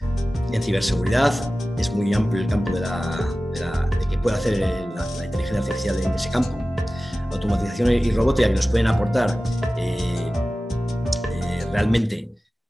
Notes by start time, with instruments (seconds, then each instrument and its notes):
Already playing: upright bass F1, harp A#2 A#3 C4 D4 G4
0.00 harp F3
0.17 harp G4, cabasa
0.35 upright bass A#1, harp A#2, kick, cabasa
0.62 cabasa
0.71 harp F3
0.88 upright bass A#1, harp A#3, cabasa
1.06 harp A#2, kick, cross-stick, cabasa
1.24 harp D4
1.41 upright bass A#1, harp F3, cabasa
1.59 harp G4, cabasa
1.77 harp A#2, kick, cabasa
2.13 upright bass A#1, harp F3, cabasa
2.30 harp A#3
2.49 harp A#2, kick, cabasa
2.66 upright bass F1, harp D4, cross-stick
2.84 harp F3, cabasa
3.02 harp G4, cabasa
3.12 cabasa
3.19 upright bass F1, harp F3, felt piano A4, kick, cabasa
3.30 cabasa
3.55 harp C4, cabasa
3.73 upright bass F1, harp C4, cabasa
3.91 harp F3, kick, cross-stick, cabasa
4.08 harp E4
4.26 upright bass F1, harp C4, felt piano C5, cabasa
4.44 harp A4, cabasa
4.54 cabasa
4.62 harp F3, felt piano E5, kick
4.97 upright bass F1, harp C4, felt piano D5, cabasa
5.02 cabasa
5.05 cabasa
5.08 cabasa
5.11 cabasa
5.14 harp C4, cabasa
5.17 cabasa
5.33 harp F3, felt piano C5, kick, cabasa
5.52 upright bass C2, harp E4
5.69 harp C4, felt piano C5, cross-stick, cabasa
5.75 cabasa
5.80 cabasa
5.84 harp A4, cabasa
5.89 cabasa
5.93 cabasa
5.97 cabasa
6.02 harp F3, felt piano E5, kick, cabasa
6.06 upright bass F1
6.13 cabasa
6.18 cabasa
6.25 cabasa
6.30 cabasa
6.36 cabasa
6.41 harp C4, cabasa
6.59 upright bass F1, harp C4
6.77 harp F3, kick, cross-stick, cabasa
7.13 upright bass F1, harp C4, cabasa
7.30 harp A4, cabasa
7.48 harp F3, felt piano F5, kick, cabasa
7.85 upright bass F1, harp C4, cabasa
8.03 harp C4, cabasa
8.20 harp F3, felt piano C5, kick, cabasa
8.38 upright bass C2, harp E4, cross-stick
8.56 harp C4, cabasa
8.74 harp A4, cabasa
8.91 upright bass A#1, harp A#2, felt piano F5, kick, cabasa
9.28 harp F3, cabasa
9.45 upright bass A#1, harp A#3, cabasa
9.52 cabasa
9.57 cabasa
9.62 harp A#2, felt piano E5, kick, cross-stick, cabasa
9.69 cabasa
9.75 cabasa
9.81 harp D4
9.99 upright bass A#1, harp F3, cabasa
10.16 harp G4, cabasa
10.34 harp A#2, felt piano D5, kick, cabasa
10.70 upright bass A#1, harp F3, cabasa
10.88 harp A#3, cabasa
11.05 harp A#2, felt piano D5, kick, cabasa
11.24 upright bass F1, harp D4, cross-stick
11.41 harp F3, felt piano F5, cabasa
11.59 harp G4, cabasa
11.77 upright bass C2, harp C3, kick, cabasa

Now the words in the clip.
En ciberseguridad es muy amplio el campo de, la, de, que puede hacer la, inteligencia artificial en ese campo automatización y robótica que nos pueden aportar eh, eh, realmente